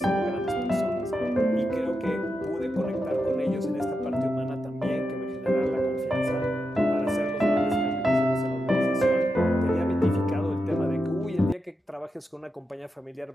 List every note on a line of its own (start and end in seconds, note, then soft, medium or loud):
0.04 0.21 G3 medium
0.04 0.44 G5 medium
0.22 0.39 F4 soft
0.38 0.55 G4 soft
0.48 0.61 F5 medium
0.56 0.72 B3 soft
0.69 0.86 G3 soft
0.69 0.96 E5 medium
0.86 1.04 F4 soft
1.03 1.20 G4 soft
1.13 1.27 D5 medium
1.20 1.37 B3 soft
1.36 1.53 A3 medium
1.36 1.70 C5 medium
1.53 1.71 E4 soft
1.70 1.89 C4 soft
1.70 2.01 B4 medium
1.87 2.05 E4 soft
2.04 2.22 G3 soft
2.04 2.71 B4 medium
2.23 2.41 E4 soft
2.41 2.59 G4 soft
2.59 2.77 C4 soft
2.76 2.93 G3 soft
2.76 2.85 C5 soft
2.84 2.93 D5 soft
2.93 3.12 E4 soft
2.93 3.02 C5 soft
3.02 3.10 D5 soft
3.10 3.29 G4 soft
3.10 3.19 C5 soft
3.18 3.27 D5 soft
3.25 3.45 C5 soft
3.29 3.46 C4 soft
3.47 3.63 G3 soft
3.64 3.82 D4 soft
3.80 3.99 G4 soft
3.80 4.01 F5 medium
3.99 4.16 B3 soft
4.13 4.79 C3 soft
4.13 4.81 E5 medium
4.82 5.29 G3 soft
4.82 5.30 C4 soft
4.82 5.30 G4 soft
4.82 5.43 D5 medium
5.46 5.94 G3 soft
5.46 5.94 C4 soft
5.46 5.94 G4 soft
5.46 5.63 C5 medium
5.63 5.79 B4 medium
5.77 6.10 C5 medium
6.11 6.74 C3 soft
6.11 6.27 D5 medium
6.27 6.40 B4 medium
6.42 6.72 B4 medium
6.76 7.23 G#3 soft
6.76 7.24 D4 soft
6.76 7.24 F4 soft
6.76 6.96 E5 medium
7.07 7.37 D5 medium
7.40 7.87 G#3 soft
7.40 7.88 D4 soft
7.40 7.88 F4 soft
7.40 7.57 E5 medium
7.57 7.70 F5 medium
7.72 8.04 F5 medium
8.05 8.68 C3 medium
8.05 8.70 E5 medium
8.69 9.17 G3 soft
8.69 9.17 C4 soft
8.69 9.17 E4 soft
8.69 9.02 D5 medium
9.01 9.21 C5 medium
9.35 10.01 F2 medium
9.35 9.98 A3 soft
9.35 9.99 C4 soft
9.35 9.99 F4 soft
9.35 9.68 B4 medium
9.69 10.00 A4 medium
10.02 10.69 G2 medium
10.02 10.70 A4 medium
10.70 11.20 E3 soft
10.70 11.20 C4 soft
10.70 11.20 E4 soft
10.70 11.52 G4 medium
11.39 11.52 G2 medium
11.39 11.52 G3 soft
11.39 11.52 B3 soft
11.39 11.52 D4 soft